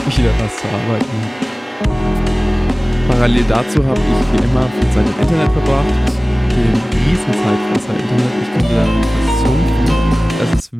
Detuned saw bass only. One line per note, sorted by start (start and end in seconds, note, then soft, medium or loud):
0.16 0.37 A1 medium
1.85 3.50 E1 medium
3.96 4.34 E1 medium
4.39 4.59 G#1 loud
4.81 5.01 B1 medium
5.47 5.83 G#1 medium
5.89 6.51 B1 medium
6.50 6.71 E1 medium
6.92 7.13 E1 loud
8.60 10.26 A1 medium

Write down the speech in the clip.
wieder was zu arbeiten habe. Parallel dazu habe ich wie immer viel Zeit im Internet verbracht, dem Riesenzeitfresser Internet. Ich könnte darin fast zumpfen. Es ist